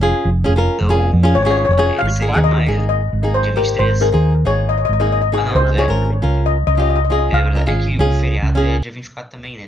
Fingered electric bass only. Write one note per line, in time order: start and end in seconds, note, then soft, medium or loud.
0.00 0.12 F1 medium
0.25 0.45 F1 loud
0.47 0.67 F1 medium
0.81 1.11 F1 medium
1.13 1.33 F2 medium
1.35 1.66 G#1 medium
1.69 1.89 F1 medium
2.02 2.33 G#1 medium
2.36 2.66 D#2 medium
2.68 3.09 G#1 medium
3.13 3.75 G#1 medium
3.79 4.10 G#1 medium
4.14 4.44 D#2 medium
4.45 4.86 G#1 medium
4.89 5.52 G#1 medium
5.55 5.87 C#2 medium
5.89 6.20 G#1 medium
6.23 6.64 C#2 medium
6.67 7.30 C#2 medium
7.33 7.64 C#2 medium
7.67 7.98 G#1 medium
7.99 8.41 C#2 medium
8.42 8.83 C#2 medium